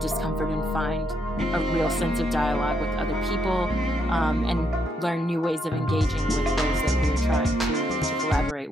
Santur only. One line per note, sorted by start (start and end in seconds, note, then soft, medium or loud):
0.00 0.23 D#4 medium
0.00 0.39 F4 medium
0.00 0.17 G#4 medium
0.00 1.38 F5 medium
0.11 0.58 G4 medium
0.23 1.67 D#4 medium
0.39 1.09 F4 medium
0.52 1.61 G#4 medium
1.10 1.84 F4 medium
1.39 2.83 F5 medium
1.55 2.03 G4 medium
1.67 3.11 D#4 medium
1.84 2.54 F4 medium
1.97 3.05 G#4 medium
2.54 3.28 F4 medium
2.83 4.27 F5 medium
2.99 3.47 G4 medium
3.12 4.56 D#4 medium
3.28 3.98 F4 medium
3.41 4.50 G#4 medium
3.98 4.73 F4 medium
4.27 5.72 F5 medium
4.44 4.92 G4 medium
4.57 6.58 D#4 medium
4.73 5.43 F4 loud
4.86 5.94 G#4 medium
5.43 6.00 F4 medium
5.72 6.29 F5 medium
5.88 6.46 G4 medium
6.01 6.74 F4 loud
6.29 7.73 F5 medium
6.46 6.93 G4 medium
6.58 8.02 D#4 medium
6.74 7.44 F4 medium
6.87 7.96 G#4 medium
7.45 8.18 F4 loud
7.74 8.52 F5 medium
7.90 8.38 G4 medium
8.03 8.52 D#4 medium
8.19 8.52 F4 loud
8.32 8.52 G#4 medium